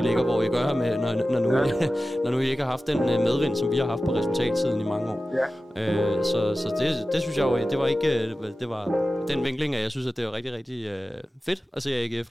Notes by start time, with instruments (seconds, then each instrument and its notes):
Already playing: upright piano F3
0.00 upright piano D#4 G4, soft synth lead C5
0.07 upright piano G#4 A#4
0.62 soft synth lead D#5
1.15 soft synth lead C5
1.44 upright piano G3
1.49 upright piano D4
1.53 upright piano F4
1.58 upright piano A#4
1.90 soft synth lead A#4
2.95 upright piano F3 C4 D#4 G5
3.00 upright piano G#4 A#4, soft synth lead C5
3.36 soft synth lead G#4
4.03 upright piano F3
4.07 upright piano C4, soft synth lead A#4
4.12 upright piano D#4
4.16 upright piano G#4
4.49 soft synth lead C5
4.86 soft synth lead D#5
5.87 upright piano F3 D#4
5.94 upright piano G4 G#4, soft synth lead C5
6.01 upright piano A#4
6.56 soft synth lead D#5
7.08 soft synth lead C5
7.36 upright piano G3
7.40 upright piano D4
7.45 upright piano F4
7.49 upright piano A#4
7.82 soft synth lead A#4
8.86 upright piano F3 D#4 G5
8.92 upright piano G#4 A#4, soft synth lead C5
9.30 soft synth lead G#4